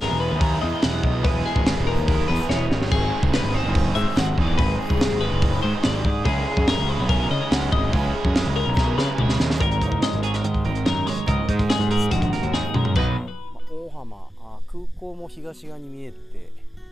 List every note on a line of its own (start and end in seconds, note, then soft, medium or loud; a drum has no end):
0.00 0.38 E3 medium
0.00 0.39 G#3 loud
0.00 0.40 B3 medium
0.00 0.41 E4 loud
0.00 0.42 G#4 loud
0.00 0.20 A#4 medium
0.11 0.28 E1 medium
0.20 0.41 B4 medium
0.31 0.58 D#2 medium
0.39 1.23 E3 medium
0.39 1.24 G#3 medium
0.39 1.24 B3 medium
0.39 1.25 E4 medium
0.39 1.26 G#4 medium
0.39 0.61 A#4 medium
0.39 kick loud
0.39 open hi-hat medium
0.62 0.71 E2 loud
0.62 0.83 D#5 medium
0.82 1.01 E1 loud
0.82 1.04 F#5 medium
0.82 snare loud
0.82 open hi-hat medium
1.04 1.22 B1 loud
1.04 1.24 D#5 medium
1.04 kick medium
1.23 1.42 E1 loud
1.23 2.07 E3 medium
1.23 2.08 G#3 medium
1.23 2.09 B3 loud
1.23 2.09 E4 loud
1.23 2.10 G#4 loud
1.23 1.45 B4 medium
1.23 kick loud
1.23 open hi-hat medium
1.45 1.87 G#4 medium
1.56 1.73 G#1 loud
1.56 kick medium
1.66 snare loud
1.66 open hi-hat medium
1.78 1.95 E1 medium
1.87 2.28 A#4 medium
1.99 2.25 D#2 loud
2.07 2.71 E3 medium
2.07 2.71 G#3 medium
2.07 2.72 B3 medium
2.07 2.72 E4 medium
2.07 2.73 G#4 medium
2.07 kick loud
2.07 open hi-hat medium
2.28 2.38 E2 loud
2.28 2.49 B4 medium
2.49 2.67 E1 loud
2.49 2.91 C#5 medium
2.49 snare medium
2.70 2.88 G#1 loud
2.70 3.56 G#2 medium
2.70 3.53 D#3 medium
2.70 3.55 F#3 medium
2.70 3.54 C4 medium
2.70 3.53 D#4 medium
2.70 3.52 G#4 medium
2.70 snare loud
2.81 snare medium
2.91 3.10 G#1 loud
2.91 3.33 G#4 medium
2.91 kick loud
2.91 crash loud
3.23 3.41 C2 loud
3.23 kick medium
3.33 3.54 B4 medium
3.33 snare loud
3.33 open hi-hat medium
3.44 3.61 G#1 medium
3.53 4.35 G#2 medium
3.53 4.36 D#3 medium
3.53 4.37 F#3 medium
3.53 4.36 C4 medium
3.53 4.36 D#4 medium
3.53 4.39 G#4 medium
3.53 3.74 C5 medium
3.65 3.91 F#1 loud
3.74 3.95 B4 medium
3.74 kick loud
3.74 open hi-hat medium
3.95 4.05 G#2 loud
3.95 4.16 E5 medium
4.16 4.34 G#1 loud
4.16 4.37 F#5 medium
4.16 snare loud
4.16 open hi-hat medium
4.36 4.56 E2 medium
4.36 5.19 G#2 medium
4.36 5.20 D#3 loud
4.36 5.20 F#3 loud
4.36 5.20 C4 loud
4.36 5.20 D#4 medium
4.36 5.20 G#4 loud
4.36 4.58 D5 medium
4.36 kick medium
4.58 4.77 G#1 loud
4.58 4.78 B4 loud
4.58 kick loud
4.58 open hi-hat medium
4.78 5.21 G#4 medium
4.90 5.08 C2 loud
4.90 kick medium
5.01 snare loud
5.01 open hi-hat medium
5.12 5.29 G#1 medium
5.20 6.04 G#2 medium
5.20 6.04 D#3 medium
5.20 6.04 F#3 medium
5.20 6.03 C4 medium
5.20 6.03 D#4 medium
5.20 6.27 G#4 medium
5.20 5.62 B4 medium
5.32 5.59 F#1 medium
5.42 kick loud
5.42 open hi-hat medium
5.62 5.72 G#2 loud
5.62 5.83 C5 medium
5.83 6.02 G#1 loud
5.83 6.25 D5 medium
5.83 snare loud
5.83 open hi-hat medium
6.05 6.23 G#2 loud
6.05 kick medium
6.24 6.43 C#2 loud
6.24 7.08 C#3 medium
6.24 7.08 G#3 loud
6.24 7.09 C#4 loud
6.24 7.10 E4 loud
6.24 6.67 G#4 loud
6.24 7.11 G#4 loud
6.24 kick loud
6.24 open hi-hat medium
6.57 6.75 F#2 loud
6.57 kick medium
6.67 6.89 A#4 medium
6.67 snare loud
6.67 open hi-hat medium
6.78 6.96 C#2 loud
6.89 7.09 B4 medium
7.00 7.26 B1 loud
7.08 7.91 C#3 medium
7.08 7.93 G#3 medium
7.08 7.92 C#4 medium
7.08 7.92 E4 medium
7.08 7.95 G#4 medium
7.08 7.30 A#4 medium
7.08 kick loud
7.08 open hi-hat medium
7.31 7.39 C#3 loud
7.31 7.51 D#5 medium
7.51 7.69 C#2 loud
7.51 7.72 F#5 medium
7.51 snare loud
7.51 open hi-hat medium
7.72 7.90 G#1 loud
7.72 7.93 D#5 medium
7.72 kick medium
7.92 8.11 C#2 loud
7.92 8.74 C#3 medium
7.92 8.75 G#3 medium
7.92 8.76 C#4 loud
7.92 8.76 E4 loud
7.92 8.77 G#4 loud
7.92 8.14 B4 medium
7.92 kick loud
7.92 open hi-hat medium
8.14 8.56 G#4 medium
8.25 8.43 F#2 medium
8.25 kick medium
8.35 snare loud
8.35 open hi-hat medium
8.46 8.64 C#2 medium
8.56 8.98 A#4 medium
8.67 8.94 B1 loud
8.75 9.58 C#3 medium
8.75 9.59 G#3 medium
8.75 9.59 C#4 medium
8.75 9.60 E4 loud
8.75 9.60 G#4 medium
8.75 kick loud
8.75 snare medium
8.98 9.07 C#3 loud
8.98 9.19 B4 medium
8.98 snare medium
9.18 9.37 C#2 loud
9.18 9.60 C#5 medium
9.18 mid tom medium
9.29 snare medium
9.40 9.58 D#2 loud
9.40 snare loud
9.50 snare medium
9.60 9.78 G#1 loud
9.60 11.25 G#2 medium
9.60 10.02 A#4 medium
9.60 10.23 A#4 medium
9.60 kick loud
9.60 closed hi-hat medium
9.71 closed hi-hat soft
9.81 10.00 F#1 medium
9.81 10.85 D#4 medium
9.81 kick medium
9.81 closed hi-hat medium
9.92 kick medium
10.02 11.05 G#3 medium
10.02 10.22 D#5 medium
10.02 snare loud
10.02 closed hi-hat loud
10.13 10.40 G#1 medium
10.13 closed hi-hat soft
10.23 10.34 G#4 medium
10.23 10.44 C#5 medium
10.23 closed hi-hat medium
10.34 10.64 A#4 medium
10.34 snare soft
10.34 closed hi-hat soft
10.44 10.62 G#2 medium
10.44 11.26 D#3 medium
10.44 10.86 D#5 medium
10.44 closed hi-hat medium
10.54 kick medium
10.54 closed hi-hat soft
10.65 10.83 G#1 loud
10.65 11.26 A#4 medium
10.65 closed hi-hat medium
10.75 closed hi-hat soft
10.86 11.04 F#2 medium
10.86 11.49 D#4 medium
10.86 11.07 A#4 medium
10.86 snare loud
10.86 closed hi-hat medium
11.06 11.25 G#3 medium
11.06 11.28 C#5 medium
11.06 snare soft
11.06 open hi-hat medium
11.18 closed hi-hat soft
11.26 11.37 C#2 loud
11.26 12.95 G#2 medium
11.26 11.90 A#4 medium
11.26 11.69 D#5 loud
11.26 kick loud
11.26 closed hi-hat medium
11.49 11.67 G#2 medium
11.49 12.53 D#4 medium
11.49 kick medium
11.49 closed hi-hat medium
11.59 kick medium
11.59 closed hi-hat soft
11.70 12.73 G#3 medium
11.70 11.90 G#4 medium
11.70 snare loud
11.70 closed hi-hat medium
11.79 12.07 G#2 medium
11.79 closed hi-hat soft
11.91 12.12 G#4 medium
11.91 12.32 A#4 medium
11.91 closed hi-hat medium
12.01 closed hi-hat soft
12.11 12.30 A#1 loud
12.11 12.94 D#3 medium
12.11 12.54 F#4 medium
12.11 kick medium
12.11 closed hi-hat medium
12.22 kick medium
12.22 closed hi-hat soft
12.33 12.94 A#4 medium
12.33 snare soft
12.33 closed hi-hat medium
12.43 12.62 D#2 medium
12.43 closed hi-hat soft
12.54 12.94 D#4 medium
12.54 12.75 G#4 medium
12.54 snare medium
12.74 12.93 F#2 loud
12.74 12.93 G#3 medium
12.74 12.96 A#4 medium
12.74 mid tom medium
12.85 floor tom medium
12.96 13.16 B1 medium
12.96 13.15 B2 medium
12.96 13.16 F#3 medium
12.96 13.16 D#4 medium
12.96 13.16 F#4 medium
12.96 13.16 B4 medium
12.96 13.17 B4 medium
12.96 kick loud
12.96 crash medium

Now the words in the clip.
なんたらかんたらとかいう干潟っすね。名前忘れてたな干潟のあとは南側ちょっとここからだと離島は見えないんですけど、ま、大浜あ空港も東側に見えて、